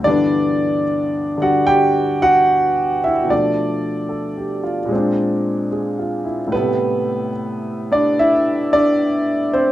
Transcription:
0.03 3.28 G2 soft
0.03 1.36 D3 soft
0.03 3.30 E3 soft
0.03 0.81 D5 loud
0.08 3.31 B3 medium
0.08 0.83 D4 medium
1.37 3.27 D3 soft
1.37 3.29 G3 soft
1.42 1.66 F#4 medium
1.42 1.65 F#5 medium
1.67 2.18 G4 medium
1.67 2.23 G5 loud
2.22 2.99 F#4 medium
2.22 3.05 F#5 loud
3.04 3.12 E4 medium
3.04 3.10 E5 medium
3.23 4.88 B2 soft
3.23 4.90 F3 soft
3.30 4.91 A3 soft
3.30 3.33 D4 medium
3.30 5.68 D5 medium
3.35 4.94 D4 soft
4.09 4.60 A4 soft
4.37 4.79 G4 soft
4.64 5.06 F4 soft
4.85 6.50 A#2 medium
4.85 6.51 G#3 medium
4.92 6.53 C4 medium
4.92 6.55 D4 medium
5.72 6.23 G#4 soft
5.99 6.41 F4 soft
6.25 6.67 E4 soft
6.48 9.72 A2 soft
6.52 9.72 G3 soft
6.52 7.30 B3 medium
6.52 7.29 B4 medium
6.56 9.72 C3 medium
6.56 9.72 A3 soft
7.92 8.14 D4 medium
7.92 8.17 D5 medium
8.19 8.31 E4 medium
8.19 8.31 E5 medium
8.73 9.48 D4 medium
8.73 9.48 D5 loud
9.53 9.72 C4 medium
9.53 9.72 C5 medium

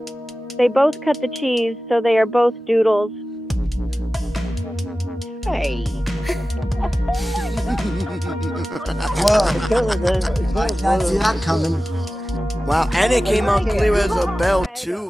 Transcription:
0.00 3.49 A#3 medium
0.00 3.53 D#4 medium
0.07 closed hi-hat medium
0.29 closed hi-hat soft
0.50 closed hi-hat medium
0.93 closed hi-hat medium
1.14 closed hi-hat soft
1.36 closed hi-hat medium
1.57 closed hi-hat medium
3.50 4.56 A#1 loud
3.50 14.66 A#3 medium
3.50 10.38 A#4 medium
3.50 kick loud
3.50 closed hi-hat medium
3.72 closed hi-hat medium
3.93 closed hi-hat medium
4.14 kick medium
4.14 open hi-hat loud
4.14 low woodblock medium
4.36 snare loud
4.36 closed hi-hat medium
4.36 low woodblock medium
4.57 5.20 F2 medium
4.57 closed hi-hat medium
4.79 closed hi-hat medium
5.00 closed hi-hat medium
5.22 closed hi-hat medium
5.43 6.49 G#1 medium
5.43 closed hi-hat medium
5.64 closed hi-hat medium
5.86 kick medium
5.86 open hi-hat medium
6.07 snare loud
6.07 closed hi-hat medium
6.29 closed hi-hat medium
6.29 low woodblock medium
6.50 6.92 C#2 medium
6.50 closed hi-hat medium
6.62 kick medium
6.72 kick loud
6.72 closed hi-hat medium
6.84 low woodblock medium
6.93 7.99 A#1 loud
6.93 kick loud
6.93 closed hi-hat medium
7.15 closed hi-hat medium
7.36 closed hi-hat medium
7.57 kick medium
7.57 open hi-hat medium
7.57 low woodblock medium
7.79 snare loud
7.79 closed hi-hat medium
7.79 low woodblock medium
8.00 8.63 F2 medium
8.00 closed hi-hat medium
8.22 closed hi-hat medium
8.43 closed hi-hat medium
8.65 closed hi-hat medium
8.86 9.94 G#1 medium
8.86 closed hi-hat medium
9.07 closed hi-hat medium
9.29 kick medium
9.29 open hi-hat medium
9.50 snare loud
9.50 closed hi-hat medium
9.72 closed hi-hat soft
9.72 low woodblock medium
9.93 10.35 C2 loud
9.93 closed hi-hat medium
10.05 kick medium
10.14 kick loud
10.14 closed hi-hat medium
10.27 low woodblock medium
10.36 11.42 A#1 medium
10.36 14.66 F4 medium
10.36 kick loud
10.36 closed hi-hat medium
10.57 closed hi-hat soft
10.79 closed hi-hat medium
11.00 kick medium
11.00 open hi-hat medium
11.00 low woodblock medium
11.22 snare loud
11.22 closed hi-hat medium
11.22 low woodblock medium
11.43 12.06 F2 medium
11.43 closed hi-hat soft
11.64 closed hi-hat medium
11.86 closed hi-hat medium
12.07 closed hi-hat medium
12.29 13.35 G#1 medium
12.29 closed hi-hat soft
12.50 closed hi-hat medium
12.72 kick medium
12.72 open hi-hat medium
12.93 snare loud
12.93 closed hi-hat medium
13.14 closed hi-hat soft
13.14 low woodblock medium
13.36 13.77 C#2 medium
13.36 closed hi-hat medium
13.48 kick medium
13.57 kick loud
13.57 closed hi-hat medium
13.70 low woodblock medium
13.79 14.66 A#1 loud
13.79 kick loud
13.79 closed hi-hat medium
14.00 closed hi-hat medium
14.22 closed hi-hat medium
14.43 kick medium
14.43 open hi-hat loud
14.43 low woodblock medium

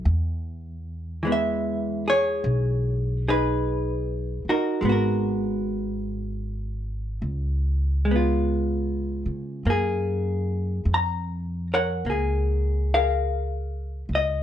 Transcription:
0.05 2.40 E2 medium
1.23 4.83 E3 soft
1.23 4.80 G#3 soft
1.23 3.29 B3 soft
1.32 2.04 E5 medium
2.08 3.27 G#4 medium
2.08 3.30 C#5 medium
2.44 4.41 B1 medium
3.28 4.49 D#4 soft
3.28 4.49 G#4 soft
3.28 4.50 B4 medium
4.45 muted upright bass stroke soft
4.49 4.85 D#4 soft
4.49 4.88 F#4 soft
4.49 4.91 A#4 medium
4.81 7.19 G#1 medium
4.81 7.22 G#3 soft
4.85 7.25 B3 soft
4.89 7.27 F#4 soft
4.89 7.28 A#4 soft
7.22 9.22 C#2 medium
8.05 9.65 G#3 soft
8.11 9.66 B3 soft
8.16 9.70 F4 soft
9.26 9.62 C#3 soft
9.65 10.83 F#2 medium
9.65 11.74 A#3 soft
9.70 10.94 G#4 medium
10.85 12.03 F2 medium
10.94 11.67 A#5 medium
11.74 12.93 A#4 medium
11.74 12.06 C#5 soft
11.74 12.94 F#5 medium
12.05 14.04 C#2 medium
12.05 12.95 A#3 soft
12.10 12.93 G#4 soft
12.94 14.43 G#4 soft
12.94 14.43 A#4 soft
12.94 14.08 F5 medium
14.09 14.43 C#2 medium
14.15 14.43 D#5 medium

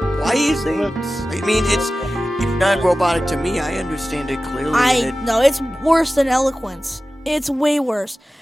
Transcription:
0.00 0.21 G1 loud
0.00 2.96 F3 medium
0.00 2.96 D#4 medium
0.00 2.96 G4 medium
0.00 0.18 G4 medium
0.00 1.12 A4 loud
0.25 0.41 A#3 medium
0.48 0.68 F1 medium
0.48 0.80 G4 medium
0.83 1.21 F1 medium
0.96 1.28 A#3 medium
1.19 1.39 F2 medium
1.43 1.59 F4 medium
1.43 2.11 G4 loud
1.54 1.75 F1 medium
1.67 2.00 A#3 medium
2.03 2.23 A#1 medium
2.15 2.85 F4 loud
2.15 2.32 G4 medium
2.39 2.60 G1 loud
2.39 2.56 A#3 medium
2.64 2.97 G4 medium
2.76 3.07 A#1 medium
2.88 3.11 D#4 medium
3.13 7.47 F1 medium
3.13 7.48 F3 medium
3.13 7.47 C4 medium
3.13 7.48 D#4 medium
3.13 7.48 F4 medium
3.13 7.48 A4 medium
3.17 7.52 A4 medium
3.22 7.56 C5 medium
3.22 7.60 F5 medium

